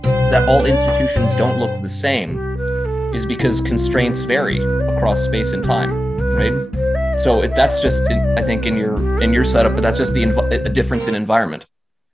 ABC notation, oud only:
X:1
M:4/4
L:1/16
Q:1/4=108
K:none
V:1 name="Oud"
C2 B,2 D4 C C3 z4 | z16 | z16 | z16 |
z12 z2 _B,/2 C/2 B, |]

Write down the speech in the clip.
that all institutions don't look the same is because constraints vary across space and time, right? Mm-hmm. So if that's just, in, I think, in your in your setup, but that's just the a difference in environment.